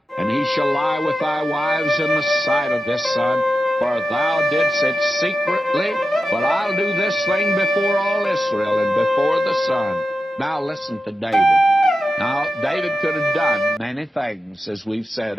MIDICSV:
0, 0, Header, 1, 2, 480
1, 0, Start_track
1, 0, Tempo, 500000
1, 13218, End_track
2, 0, Start_track
2, 0, Title_t, "Horsehead fiddle"
2, 0, Program_c, 0, 110
2, 121, Note_on_c, 0, 72, 66
2, 1152, Note_on_c, 0, 74, 82
2, 1166, Note_off_c, 0, 72, 0
2, 2877, Note_off_c, 0, 74, 0
2, 2877, Note_on_c, 0, 74, 53
2, 2926, Note_on_c, 0, 72, 76
2, 2941, Note_off_c, 0, 74, 0
2, 3685, Note_on_c, 0, 74, 90
2, 3700, Note_off_c, 0, 72, 0
2, 5252, Note_on_c, 0, 72, 75
2, 5267, Note_off_c, 0, 74, 0
2, 5404, Note_off_c, 0, 72, 0
2, 5414, Note_on_c, 0, 72, 68
2, 5540, Note_on_c, 0, 74, 76
2, 5554, Note_off_c, 0, 72, 0
2, 5662, Note_off_c, 0, 74, 0
2, 5674, Note_on_c, 0, 72, 74
2, 5782, Note_on_c, 0, 74, 71
2, 5796, Note_off_c, 0, 72, 0
2, 5874, Note_on_c, 0, 76, 88
2, 5888, Note_off_c, 0, 74, 0
2, 5983, Note_off_c, 0, 76, 0
2, 5999, Note_on_c, 0, 74, 73
2, 6097, Note_off_c, 0, 74, 0
2, 6112, Note_on_c, 0, 74, 76
2, 6239, Note_on_c, 0, 76, 80
2, 6254, Note_off_c, 0, 74, 0
2, 6362, Note_off_c, 0, 76, 0
2, 6368, Note_on_c, 0, 74, 88
2, 7916, Note_on_c, 0, 72, 75
2, 7930, Note_off_c, 0, 74, 0
2, 10509, Note_off_c, 0, 72, 0
2, 10872, Note_on_c, 0, 79, 86
2, 11358, Note_on_c, 0, 76, 77
2, 11372, Note_off_c, 0, 79, 0
2, 11540, Note_on_c, 0, 74, 77
2, 11554, Note_off_c, 0, 76, 0
2, 12161, Note_off_c, 0, 74, 0
2, 12167, Note_on_c, 0, 76, 61
2, 12232, Note_on_c, 0, 74, 87
2, 12246, Note_off_c, 0, 76, 0
2, 13218, Note_off_c, 0, 74, 0
2, 13218, End_track
0, 0, End_of_file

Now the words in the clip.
and he shall lie with thy wives in the sight of this sun. For thou didst it secretly, but I'll do this thing before all Israel and before the sun. Now listen to David. Now, David could have done many things, as we've said.